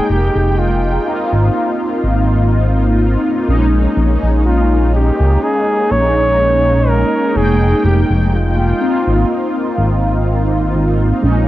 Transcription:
Already playing: G#3 A#3 D#4 G#4 G5
0.10 F1 G4
0.36 F1
0.59 F4
1.05 A#3 C4 D#4 F4
1.33 G#1
2.04 G#1
3.47 A#1 G#3 A#3 C#4 D#4
3.97 A#1
4.23 A#1
4.46 F4
4.95 G4
5.20 C#2
5.43 G#4
5.91 A#1 C#5
6.88 A#4
7.34 F1 G#3 A#3 D#4 G#4 G5
7.84 F1 G4
8.10 F1
8.33 F4
8.79 A#3 C4 D#4 F4
9.07 G#1
9.78 G#1
10.75 G#1
11.21 A#1 G#3 A#3 C#4 D#4

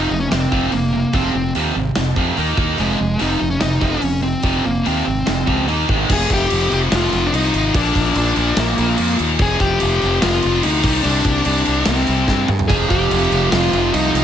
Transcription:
Already playing: D#4
0.11 F1 F2 C3
0.20 C#4
0.31 F1 F2 C3 C4, snare, open hi-hat
0.51 F1 F2 C3 F3, kick
0.71 F1 F2 C3 A#3, open hi-hat
0.93 F2 C3
1.13 F1 F2 C3 F3 C4, kick, open hi-hat
1.35 F1 F2 C3
1.55 D#2 F2 C3 F3, open hi-hat
1.76 G#1 F2 C3
1.95 F1 F2 C3, snare, open hi-hat
2.16 F2 C3 F3, kick
2.37 D#2 D#3 A#3 D#4, open hi-hat
2.57 D#2 D#3 A#3 D#4, kick
2.78 F1 F2 C3 F3 G#3, open hi-hat
2.98 F1 F2 C3
3.19 F1 F2 C3 F3 D#4, open hi-hat
3.38 F1 F2 C3
3.50 C#4
3.60 F1 F2 C3 D#4, snare, open hi-hat
3.80 F1 F2 C3 F3, kick
3.90 C#4
4.02 F1 F2 C3, open hi-hat
4.22 F2 C3 C4
4.43 F1 F2 C3 F3, kick, open hi-hat
4.64 F1 F2 C3 A#3
4.83 D#2 F2 C3 F3 C4, open hi-hat
5.05 G#1 F2 C3
5.25 F1 F2 C3, snare, open hi-hat
5.46 C#2 F2 C3 F3, kick
5.67 D#2 D#3 A#3 D#4, open hi-hat
5.88 G#1 G#2 D#3 G#3, kick
6.08 F1 F2 C3 F3, kick, crash
6.12 G#4
6.30 F1 G4, kick, crash
6.50 F1, crash
6.72 F1 G4, crash
6.92 F1 F4, snare, crash
7.12 F1, crash
7.26 D4
7.33 C2 D#4, crash
7.54 G#1, crash
7.73 A#1 A#2 F3 A#3 D4, kick, crash
7.95 A#1, kick, crash
8.15 A#1 D4, crash
8.36 A#1, crash
8.57 A#1 A#3, snare, crash
8.78 A#1, crash
8.98 F2, crash
9.19 D#2, crash
9.39 F1 F2 C3 F3 G#4, kick, crash
9.60 F1 G4, kick, crash
9.80 F1, crash
10.01 F1, crash
10.22 F1 F4, snare, crash
10.42 F1, crash
10.63 D2 D#4, crash
10.83 C2 C3 G3 C4, kick, crash
11.03 C2 D4, crash
11.25 C2, kick, crash
11.45 C2 D4, crash
11.65 C2, crash
11.85 C2 C4, snare, crash
12.07 C2, crash
12.28 G2, kick, snare
12.48 G2, mid tom
12.59 floor tom
12.68 F1 F2 C3 F3 G#4, kick, crash
12.89 F1 G4, kick, crash
13.11 F1, crash
13.32 F1, crash
13.51 F1 F4, snare, crash
13.73 F1, crash
13.93 C2 D#4, crash
14.14 C2, snare, crash

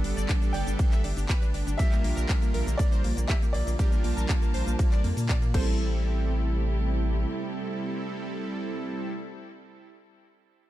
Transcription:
Already playing: D3 G3 A3 B3 D4 G4 A4 D5
0.04 G1 D4, open hi-hat
0.17 G1 D5, closed hi-hat, shaker
0.29 D4, kick, clap, closed hi-hat, ride, shaker
0.42 D4, closed hi-hat, shaker
0.53 G1 D5 G5, open hi-hat
0.67 G1 D4, closed hi-hat, shaker
0.79 D4, kick, closed hi-hat, ride, shaker
0.92 E5, clap, closed hi-hat, shaker
1.04 G1 D4, open hi-hat
1.17 G1 D4, open hi-hat, shaker
1.29 B4, kick, clap, closed hi-hat, ride, shaker
1.42 D4, closed hi-hat, shaker
1.54 G1 D4, open hi-hat
1.67 G1 D4, closed hi-hat, shaker
1.78 G3 A#3 D4 F4 G4 A#4 E5, kick, closed hi-hat, ride, shaker
1.92 A#3, clap, closed hi-hat, shaker
2.04 A#1 A#3, open hi-hat
2.17 A#1 A#4, closed hi-hat, shaker
2.29 A#3, kick, clap, closed hi-hat, ride, shaker
2.42 A#3, closed hi-hat, shaker
2.54 A#1 A#4, open hi-hat
2.67 A#1 A#3, closed hi-hat, shaker
2.77 A#3 D5, kick, closed hi-hat, ride, shaker
2.92 C5, closed hi-hat, shaker
3.04 A#1 A#3, open hi-hat
3.17 A#1 A#3, closed hi-hat, shaker
3.28 G4 E5, kick, clap, closed hi-hat, ride, shaker
3.42 A#3, closed hi-hat, shaker
3.53 A#1 A#3 D5, open hi-hat
3.67 A#1 A#3, open hi-hat, shaker
3.79 G3 D4 F4 G4 A#4 A5, kick, closed hi-hat, ride, shaker
3.92 A#3, closed hi-hat, shaker
4.04 A#1 A#3, open hi-hat
4.17 A#1 A#4, closed hi-hat, shaker
4.29 A#3, kick, clap, closed hi-hat, ride, shaker
4.42 A#3, closed hi-hat, shaker
4.54 A#1 C5, open hi-hat
4.67 A#1 A#3, closed hi-hat, shaker
4.79 A#3, kick, closed hi-hat, ride, shaker
4.92 D5, clap, closed hi-hat, shaker
5.04 F2 A#3, open hi-hat
5.17 A#2 A#3, open hi-hat, shaker
5.29 D5, kick, clap, closed hi-hat, ride, shaker
5.42 A#3, closed hi-hat, shaker
5.54 A1 C3 G3 A3 C4 E4 G4 A4 C5, kick, crash

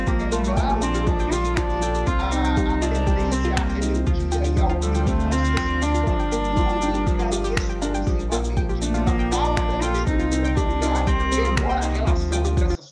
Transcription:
Already playing: F4 F5
0.07 A#1 A#2 F3 A#3 G4, kick, shaker
0.20 shaker
0.25 A4 D5
0.32 A3 A#3 F4, shaker
0.39 F3 G3
0.45 A3, shaker
0.57 F3 G5, kick, shaker
0.69 G4, shaker
0.82 C4 D4, shaker
0.95 F4, shaker
1.07 F3 D4, kick, shaker
1.19 G5, shaker
1.32 F4 G4, shaker
1.45 shaker
1.57 F3 D4 F4, finger snap, kick, shaker
1.70 shaker
1.82 A4 G5, shaker
1.95 G4, shaker
2.07 C2 C3 C4 F4, kick, shaker
2.19 C4 F4, shaker
2.31 C4 D#4, shaker
2.44 A#4 G5, shaker
2.57 G3 G4, kick, shaker
2.70 C5, shaker
2.82 D4 D#4 F4, shaker
2.95 shaker
3.07 G3 G5, kick, shaker
3.19 G4, shaker
3.32 C4, shaker
3.44 F4, shaker
3.56 G3 A#3, finger snap, kick, shaker
3.70 G5, shaker
3.82 D#4 G4, shaker
3.94 shaker
4.07 D2 D3 F3 F4, kick, shaker
4.19 shaker
4.32 D4 F4 G5, shaker
4.44 G4 C5, shaker
4.57 F3, kick, shaker
4.62 F5
4.69 F4, shaker
4.82 G3 A4, shaker
4.94 G5, shaker
5.07 A3 C4 G4, kick, shaker
5.20 shaker
5.32 C4 F4, shaker
5.45 shaker
5.57 F3 G5, finger snap, kick, shaker
5.69 G4, shaker
5.82 D4, shaker
5.95 F4, shaker
6.07 G1 F3 G3 D4, kick, shaker
6.20 G5, shaker
6.32 A#3 G4, shaker
6.45 A#4, shaker
6.57 F3 F4, kick, shaker
6.69 shaker
6.82 D4 G5, shaker
6.94 G4, shaker
7.07 F3, kick, shaker
7.19 F4, shaker
7.32 F4 G4, shaker
7.44 G4, shaker
7.57 F3, finger snap, kick, shaker
7.69 G5, shaker
7.82 D4 A#4, shaker
7.94 G5, shaker
8.07 A#1 A#2 F3 G4, kick, shaker
8.20 A4, shaker
8.32 A#3 F4 D5, shaker
8.40 A#3
8.44 shaker
8.57 F3 G5, kick, shaker
8.69 G4, shaker
8.82 A3 D4, shaker
8.94 F4, shaker
9.07 F3 A#3, kick, shaker
9.19 G5, shaker
9.31 D4 F4 G4, shaker
9.44 shaker
9.57 F3 F4, finger snap, kick, shaker
9.70 shaker
9.82 F4 A4 G5, shaker
9.95 G4, shaker
10.07 C2 C3 C4 D#4, kick, shaker
10.19 F4, shaker
10.32 C4, shaker
10.44 G5, shaker
10.57 G3 D4 G4, kick, shaker
10.70 A#4, shaker
10.82 D#4 F4, shaker
10.95 D#5, shaker
11.07 G3 C4 G5, kick, shaker
11.20 G4, shaker
11.32 C4, shaker
11.45 F4, shaker
11.57 G3 A#3, finger snap, kick, shaker
11.69 G5, shaker
11.82 D#4 G4, shaker
11.95 shaker
12.07 D2 D3 F3 F4, kick, shaker
12.20 shaker
12.25 D4
12.32 F4 G5, shaker
12.45 G4, shaker
12.57 F3, kick, shaker
12.62 C5
12.70 F4, shaker

